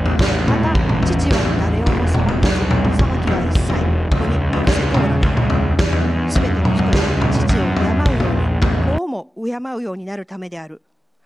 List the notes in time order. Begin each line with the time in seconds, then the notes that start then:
Already playing: A1
0.06 floor tom
0.19 A1, kick, snare
0.47 A2, floor tom, mid tom
0.75 A1, kick
0.89 mid tom
1.03 floor tom
1.31 A1, kick, snare
1.45 floor tom
1.86 E1, kick, floor tom
2.14 E1, mid tom
2.29 floor tom
2.43 B1, kick, snare
2.71 floor tom, mid tom
2.85 mid tom
2.99 E1, kick
3.27 floor tom
3.55 E1, kick
3.70 floor tom
4.11 C#2, kick, floor tom
4.53 floor tom
4.67 C#2, kick, snare
4.94 C#3, floor tom, mid tom
5.23 C#2, kick
5.37 mid tom
5.50 floor tom
5.79 E2, kick, snare
5.93 floor tom
6.35 F#2, kick, floor tom
6.63 F#2, mid tom
6.79 floor tom
6.93 C#2, kick, snare
7.22 floor tom, mid tom
7.35 mid tom
7.49 F#2, kick
7.77 floor tom
8.06 A#1, kick
8.20 floor tom
8.62 A1, kick, floor tom